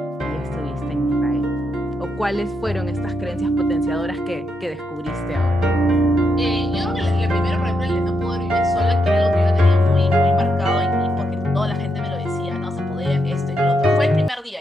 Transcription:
0.00 0.26 D3 soft
0.00 0.26 A3 soft
0.00 3.50 C4 soft
0.00 1.10 F4 soft
0.00 0.15 A#4 medium
0.00 0.19 C5 medium
0.00 3.50 D5 medium
0.20 4.10 C2 soft
0.20 4.10 C5 medium
0.51 2.95 A#3 soft
0.82 3.25 D4 soft
1.11 1.72 F4 soft
1.43 2.02 A#4 soft
1.73 2.33 F4 soft
2.03 3.86 A#4 soft
2.34 3.56 F4 soft
2.64 5.08 G2 soft
2.96 6.86 A#3 soft
3.26 5.62 D4 soft
3.57 4.16 F4 soft
3.87 4.47 A#4 soft
4.17 4.77 F4 soft
4.48 5.61 A#4 soft
4.79 6.16 F4 soft
5.06 8.96 A#1 medium
5.34 6.99 F2 medium
5.62 6.72 G3 medium
5.62 9.53 D4 medium
5.62 8.50 A#4 medium
5.89 6.43 C4 medium
6.17 7.30 F4 medium
6.44 7.57 C4 soft
6.73 7.28 G3 medium
7.00 8.77 F2 soft
7.29 8.49 G3 medium
7.29 7.88 F4 medium
7.29 9.63 C5 medium
7.58 8.20 C4 soft
7.89 9.58 F4 medium
8.21 9.63 C4 medium
8.50 9.05 G3 medium
8.50 10.66 A#4 medium
8.50 10.10 F5 medium
8.79 9.31 F2 soft
9.06 9.63 G3 medium
9.06 9.63 G4 medium
9.06 9.96 D#5 medium
9.33 9.63 F2 medium
9.58 13.48 F#2 medium
9.58 10.64 F4 medium
9.58 13.49 C#5 medium
9.86 11.43 C#3 medium
10.11 11.17 F#3 medium
10.11 13.57 G#4 medium
10.11 13.55 F5 medium
10.38 10.91 A#3 medium
10.65 12.24 F4 medium
10.65 14.28 A#4 medium
10.65 14.28 F#5 medium
10.92 11.97 A#3 medium
11.18 11.70 F#3 medium
11.45 13.04 C#3 soft
11.71 12.77 F#3 medium
11.98 12.50 A#3 medium
12.25 13.90 F4 medium
12.51 14.28 A#3 medium
12.78 13.30 F#3 medium
13.05 13.56 C#3 medium
13.31 14.28 F#3 medium
13.57 13.89 C#3 medium
13.57 14.28 G#4 medium
13.57 14.03 F5 medium
13.83 14.28 G#2 medium
13.83 14.28 F#4 medium
13.83 14.28 D#5 loud
14.10 14.28 D#3 medium

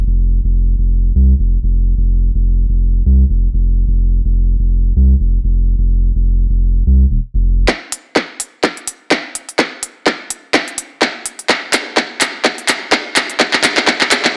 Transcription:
0.07 0.40 F1 loud
0.44 0.75 F1 medium
0.78 1.11 F1 medium
1.15 1.34 C2 medium
1.39 1.58 F1 medium
1.63 1.94 F1 medium
1.97 2.30 F1 loud
2.34 2.65 F1 loud
2.69 3.02 F1 medium
3.06 3.24 C2 medium
3.30 3.48 F1 medium
3.53 3.84 F1 medium
3.87 4.21 F1 medium
4.25 4.56 F1 loud
4.59 4.92 F1 medium
4.96 5.15 C2 medium
5.20 5.39 F1 medium
5.44 5.75 F1 medium
5.78 6.11 F1 loud
6.15 6.46 F1 medium
6.49 6.82 F1 medium
6.87 7.05 C2 medium
7.10 7.19 D#1 medium
7.34 7.65 F1 loud
7.68 kick loud
7.68 clap soft
7.92 open hi-hat medium
8.16 kick loud
8.16 clap soft
8.40 open hi-hat medium
8.64 kick loud
8.64 clap soft
8.77 open hi-hat soft
8.87 open hi-hat medium
9.11 kick loud
9.11 clap medium
9.35 open hi-hat medium
9.49 open hi-hat soft
9.59 kick loud
9.59 clap medium
9.83 open hi-hat loud
10.06 kick loud
10.06 clap medium
10.30 open hi-hat medium
10.54 kick loud
10.54 clap medium
10.68 open hi-hat soft
10.78 open hi-hat medium
11.02 kick loud
11.02 clap medium
11.26 open hi-hat medium
11.39 open hi-hat soft
11.49 kick loud
11.49 clap medium
11.73 clap medium
11.73 open hi-hat loud
11.97 kick loud
11.97 clap medium
12.21 clap medium
12.21 open hi-hat loud
12.45 kick loud
12.45 clap medium
12.58 open hi-hat soft
12.68 clap medium
12.68 open hi-hat loud
12.92 kick loud
12.92 clap medium
13.16 clap medium
13.16 open hi-hat medium
13.30 open hi-hat soft
13.40 kick loud
13.40 clap medium
13.53 clap medium
13.64 clap loud
13.64 open hi-hat loud
13.77 clap medium
13.87 kick loud
13.87 clap medium
14.01 clap medium
14.11 clap loud
14.11 open hi-hat loud
14.25 clap medium

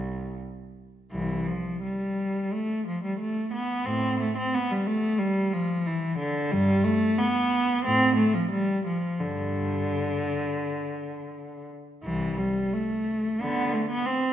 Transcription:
0.00 0.39 C2 soft
1.12 1.45 C2 soft
1.12 1.45 E3 medium
1.48 1.83 F3 medium
1.83 2.51 G3 medium
2.53 2.86 A3 medium
2.87 3.03 F3 medium
3.04 3.20 G3 soft
3.20 3.52 A3 medium
3.54 3.86 B3 medium
3.86 4.17 A2 medium
3.86 4.19 C4 medium
4.20 4.36 A3 medium
4.38 4.53 C4 medium
4.54 4.70 B3 medium
4.72 4.87 G3 medium
4.87 5.20 A3 medium
5.19 5.53 G3 medium
5.53 5.86 F3 medium
5.87 6.20 E3 medium
6.19 6.52 D3 medium
6.52 6.83 G2 medium
6.52 6.86 G3 medium
6.84 7.18 A3 medium
7.19 7.85 B3 medium
7.85 8.16 A2 medium
7.85 8.18 C4 medium
8.16 8.34 A3 medium
8.34 8.52 F3 medium
8.51 8.85 G3 medium
8.87 9.21 F3 medium
9.21 10.24 G2 soft
9.21 11.69 D3 medium
12.04 12.36 C2 soft
12.04 12.36 E3 medium
12.38 12.73 G3 medium
12.74 13.42 A3 medium
13.41 13.73 D3 medium
13.41 13.75 B3 medium
13.74 13.91 A3 medium
13.90 14.07 B3 medium
14.06 14.33 C4 medium

